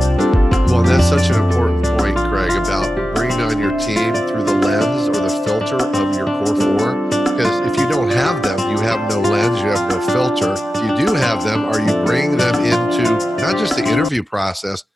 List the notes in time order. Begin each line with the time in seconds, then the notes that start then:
Already playing: C2 G3 C4 D4 F4 C5 D5 G5 A5
0.01 shaker
0.18 G3 C4 D4 F4 A4, shaker
0.33 G3 C4 D4 F4 A4, kick
0.51 C4, kick, snare, shaker
0.66 F2, shaker
0.84 G3 C4 D4 F4 G4, shaker
0.98 D4, udu
1.17 D5, shaker
1.30 F3 C4 D4 A4 E5, sub drop, shaker
1.50 A4, shaker
1.83 D4, shaker
1.99 snare, shaker
2.04 C5
2.14 F4 E5, shaker
2.49 F4, shaker
2.65 shaker
2.82 D5, shaker
2.97 G4
3.16 snare, shaker
3.30 C4, shaker
3.49 shaker
3.63 C5
3.82 shaker
3.96 F4, shaker
4.14 D5, shaker
4.47 F4, shaker
4.62 snare, shaker
4.81 D4, shaker
5.13 D4, shaker
5.29 shaker
5.46 D4, shaker
5.61 D4
5.80 snare, shaker
5.93 C4, shaker
6.13 shaker
6.27 D4
6.46 shaker
6.57 G3 C4 D4 F4 A4, shaker
6.77 A4 D5, shaker
7.12 D4, shaker
7.26 snare, shaker
7.45 F4, shaker
7.77 F4, shaker
7.82 G5
7.92 shaker
8.10 D5, shaker
8.25 G4 A5
8.44 snare, shaker
8.58 C4, shaker
8.77 shaker
8.91 C5
9.10 shaker
9.24 F4, shaker
9.42 D5, shaker
9.75 F4, shaker
9.90 snare, shaker
10.08 D4, shaker
10.41 D4, shaker
10.56 shaker
10.74 D4, shaker
10.89 D4
11.07 snare, shaker
11.22 C4, shaker
11.41 shaker
11.55 D4
11.74 shaker
11.85 F3 C4 D4 E5, shaker
11.89 A4
12.06 A4, shaker
12.36 D4 E5
12.40 shaker
12.48 C5
12.54 snare, shaker
12.72 F4, shaker
13.05 F4, shaker
13.20 shaker
13.38 D5, shaker
13.52 G4
13.71 snare, shaker
13.85 C4, shaker
14.05 shaker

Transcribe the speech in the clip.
Well, that's such an important point, Craig, about bringing on your team through the lens or the filter of your core four. Because if you don't have them, you have no lens, you have no filter. If you do have them, are you bringing them into not just the interview process,